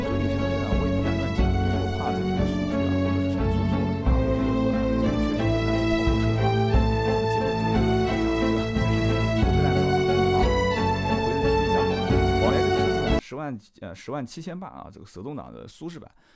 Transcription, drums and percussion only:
0.72 taiko medium
1.38 taiko medium
2.39 taiko medium
3.39 taiko medium
4.06 taiko medium
5.06 taiko medium
6.07 taiko medium
6.74 taiko medium
7.75 taiko medium
8.76 taiko medium
9.42 taiko medium
10.42 taiko medium
11.43 taiko medium
12.10 taiko medium
13.09 taiko medium

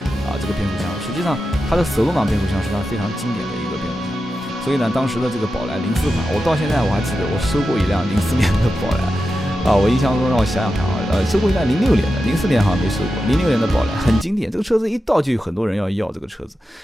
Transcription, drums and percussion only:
0.06 kick loud
0.06 open hi-hat medium
0.43 open hi-hat medium
0.80 snare loud
0.80 open hi-hat medium
1.17 open hi-hat medium
1.53 kick loud
1.53 open hi-hat medium
1.91 open hi-hat medium
2.28 snare loud
2.28 open hi-hat medium
2.65 open hi-hat medium
5.96 kick loud
5.96 crash loud
5.96 crash medium
6.33 crash medium
6.70 snare loud
6.70 crash medium
7.06 crash medium
7.43 kick loud
7.43 crash medium
7.80 kick medium
7.80 crash medium
8.17 snare loud
8.17 crash medium
8.54 kick medium
8.54 crash medium
8.74 snare soft
8.91 kick loud
8.91 crash medium
9.29 crash medium
9.65 snare loud
9.65 crash medium
10.02 crash medium
10.39 kick loud
10.39 crash medium
10.76 kick medium
10.76 crash medium
11.13 snare loud
11.13 crash medium
11.49 kick medium
11.49 crash medium
11.86 kick loud
11.86 crash medium
12.24 crash medium
12.60 snare loud
12.60 crash medium
12.97 crash medium
13.33 kick loud
13.33 crash medium
13.70 kick medium
13.70 crash medium
14.07 snare loud
14.07 crash medium

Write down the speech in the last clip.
啊这个变速箱，实际上它的手动挡变速箱是它非常经典的一个变速箱。所以呢，当时的这个宝来零四款，我到现在我还记得我收过一辆零四年的宝来啊，我印象中让我想想看啊，呃，收过一辆零六年的，零四年好像没收过，零六年的宝来很经典，这个车子一到就有很多人要要这个车子。